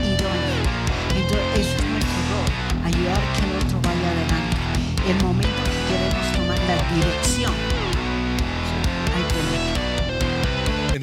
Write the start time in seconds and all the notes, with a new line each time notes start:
Already playing: E1 E2 B2 D5
0.19 E1 E2 B2 E3, kick, snare, china
0.64 A#1 A#2 F3 A#3, kick, china
0.87 E1 E2 B2 E3, kick
1.10 E1 E2 B2 C5, kick, china
1.33 F1 F2 C3 F3, kick
1.55 E1 E2 B2, kick, china
1.79 G1 G2 D3 G3, kick
2.01 E1 E2 B2 E3, kick, china, crash
2.47 B1 B2 F#3 B3, kick, china
2.70 E1 E2 B2, kick
2.93 E1 E2 B2 E3, kick, china
3.15 C2 C3 G3 C4, kick
3.38 D2 D3 A3 D4, kick, china
3.61 E1 E2 B2, kick
3.84 E1 E2 B2 E3, kick, snare, china
4.29 A#1 A#2 F3 A#3, kick, china
4.52 E1 E2 B2 E3, kick
4.75 E1 E2 B2, kick, china
4.98 F1 F2 C3 F3, kick
5.20 E1 E2 B2, kick, china
5.43 G1 G2 D3 G3 B4, kick
5.65 E1 E2 B2 E3, kick, crash, china
5.90 E5
6.11 B1 B2 F#3 B3, kick, china
6.34 E1 E2 B2 D5, kick
6.56 E1 E2 B2 E3, kick, china
6.79 C2 C3 G3 C4, kick
7.02 D2 D3 A3 D4 C5, kick, china
7.25 E1 E2 B2 B4, kick
7.47 A1 A2 E3 A3, kick, snare, china
7.70 E1 E2 B2 E3, kick
7.93 B1 B2 F#3 B3, kick, china
8.39 E1 E2 B2 E3, kick, china
8.84 F1 F2 C3 F3, kick, china
9.07 D2 D3 A3 D4 B4, kick
9.30 E1 E2 B2 E3, kick, crash, china
9.54 E5
9.75 B1 B2 F#3 B3 D5, kick, china
9.98 E1 E2 B2, kick
10.10 C5
10.21 E1 E2 B2 E3, kick, china
10.43 C2 C3 G3 C4 B4, kick
10.66 D2 D3 A3 D4, kick, china
10.89 E1 E2 B2 C5, kick